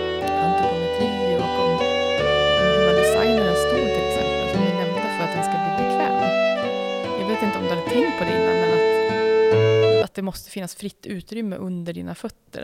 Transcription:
Already playing: E2 E4 F#4
0.22 D4 G4
0.63 G4 B4
1.00 B3
1.39 G4 B4
1.78 B3 C#5
2.18 D2 F#4 D5
2.57 A3
2.96 F#4 E5
3.38 D5
3.75 F#4 C#5
4.16 C#4
4.53 G3 G4
4.58 B4
4.95 D4 A4
5.36 G4
5.78 B3
6.19 G4 E5
6.57 D5
6.62 B3 C#5
7.04 F#2 E4 B4
7.33 A4
7.45 C#4
7.61 B4
7.87 E4 A4
8.28 A3
8.69 E4
9.09 A3
9.51 A2 E4 C#5
9.82 E5
9.92 C#4

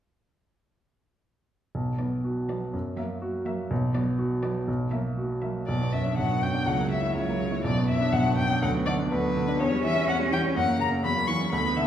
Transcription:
1.75 B1
1.98 F#3 B3 D5
2.24 F#4
2.48 F#3 B3 D5
2.73 F#2
2.97 F#3 A#3 E5
3.22 F#4
3.45 F#3 A#3 E5
3.71 B1
3.94 F#3 B3 D5
4.19 F#4
4.42 F#3 B3 D5
4.68 B1
4.91 F#3 A#3 E5
5.18 F#4
5.42 F#3 A#3 E5
5.67 B1 F#3 D5
5.81 B3
5.92 F#2 E5
6.05 D4
6.17 B1 F#3 F#5
6.30 B3
6.42 F#2 G5
6.54 D4
6.66 C#2 F#3 F#5
6.77 A#3
6.90 C#3 E5
7.03 E4
7.15 C#2 F#3 C#5
7.27 A#3
7.40 C#3
7.52 E4
7.64 B1 F#3 D5
7.77 B3
7.89 F#2 E5
8.01 D4
8.13 B1 F#3 F#5
8.26 B3
8.38 F#2 G5
8.51 D4
8.61 D2 F#3 F#5
8.74 B3
8.86 D3 D5
8.99 D4
9.11 D2 F#3 B4
9.24 B3
9.37 D3
9.48 D4
9.60 E2 C#4 C#5
9.72 G3
9.84 E3 E5
9.96 C#4
10.08 E2 F#5
10.19 G3
10.31 E3 G5
10.44 C#4
10.56 F#2 A#3 F#5
10.67 A#3
10.79 C#3 A#5
10.91 C#4
11.03 E2 F#3 B5
11.15 A#3
11.27 E3 C#6
11.41 C#4
11.52 D2 B3 B5
11.64 B3
11.77 D3 E5

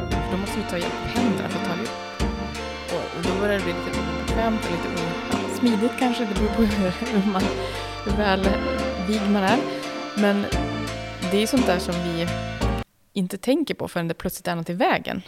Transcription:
Already playing: F4
0.11 G1 G3 A3 A#3 D4 F4 A4 A#4, kick, ride
0.46 F4 A4 A#4, ride
0.50 D4
0.81 F4 A4 A#4, snare, ride
1.15 G2 D4 F4 A4 A#4 C5, snare, ride
1.48 G3 A3 A#3 D4 F4 A4 A#4 C#5, ride
1.52 F4 A#4 D5
1.85 F4 A4 C5, ride
2.19 D2 G3 D4 F4 A4 A#4, kick, ride
2.54 F4 A4 A#4, ride
2.59 C5
2.88 F4 G4 A4 A#4, ride
3.23 G1 F4 A4 A#4, snare, ride
3.28 D4
3.59 C4 F4 A4 A#4, ride
3.93 D2 F4 A4 A#4, ride
4.27 G1 G3 A3 A#3 D4 F4 A4 A#4, kick, ride
4.62 D4 F4 A4 A#4, ride
4.97 F4 A4 A#4, ride
5.31 G2 D4 F4 A4 A#4, snare, ride
5.66 G3 D4 F4 A4 A#4, ride
6.01 A3 A#3 F4 A4 A#4, ride
6.35 D2 G3 D4 F4 A4 A#4 B4, kick, ride
6.40 C5
6.69 F4 A4 A#4, ride
6.75 D5
7.03 F4 G4 A4 A#4, ride
7.38 G1 F4 A4 A#4 B4, snare, ride
7.42 D4 C5
7.72 F4 A4 A#4, ride
7.78 D5
8.07 D2 F4 A4 A#4, kick, ride
8.11 G4
8.42 D2 D3 F3 A3 C4 E4 F4 B4 C5, kick, ride
8.46 F4 C5
8.76 E4 F4 C5, ride
8.80 A3 C4 D5
9.12 E4 F4 C5, snare, ride
9.18 G4
9.47 D3 A3 C4 E4 F4 C5, snare, ride
9.82 D3 A3 C4 E4 F4 C5 D5, ride
10.17 E4 F4 G4 C5, ride
10.51 A1 D3 A3 C4 D4 E4 F4 C5, kick, ride
10.87 E4 F4 C5, ride
11.22 E4 F4 C5, ride
11.56 D2 A3 C4 E4 F4 C5, snare, ride
11.92 E4 F4 C5, ride
12.26 A1 E4 F4 C5, ride
12.60 A1 A2 G3 A#3 C#4 G4 A#4 C#5, kick, ride

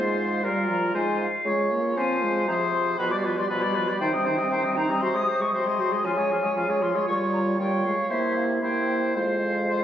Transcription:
Already playing: G#2 G#3 F4 C5 F5
0.44 A#2 G3 F4 A#4
0.69 F3 A#5
0.94 G#2 G#3 F4 C5 G#5
1.20 F5
1.45 C#3 G#3 F4 C#5
1.71 A#3
1.97 F3 C4 C5 G#5
2.22 G#3
2.47 C3 F3 G#4 C5 A#5
2.73 C6
2.98 B2 F3 F4 B4 B5
3.11 G3 G4 D5 D6
3.24 F3 F4 B4
3.37 G3 G4 D5 C6
3.50 B2 F3 F4 B4 B5
3.62 G3 G4 D5
3.75 F3 F4 B4
3.88 G3 G4 D5
4.00 C3 D#3 D#4 C5 G5
4.13 G3 C4 D#5
4.26 D#3 D#4 C5
4.38 G3 C4 D#5
4.50 C3 D#3 D#4 C5
4.64 G3 C4 D#5
4.76 D#3 D#4 C5 A#5
4.89 G3 C4 D#5
5.01 C3 F#3 F#4 C5 C6
5.14 G#3 G#4 D#5 D#6
5.27 F#3 F#4 C5
5.40 G#3 G#4 D#5 C#6
5.53 C3 F#3 F#4 C5 C6
5.66 G#3 G#4 D#5
5.78 F#3 F#4 C5
5.92 G#3 G#4 D#5
6.04 C#3 F3 F4 F5 G#5
6.17 G#3 G#4 C#5
6.30 F3 F4 F5
6.43 G#3 G#4 C#5
6.56 C#3 F3 F4 F5
6.68 G#3 G#4 C#5
6.82 F3 F4 F5 C6
6.95 G#3 G#4 C#5
7.07 A#2 G3 F4 C#5 C#6
7.33 A#5
7.59 G3 F4 C#5 G5
7.85 G#3 F5
8.10 C3 A#3 E4 C5 E5
8.37 F5
8.62 A#3 E4 C5 G5
9.15 F2 G#3 F4 C5 F5
9.69 C5

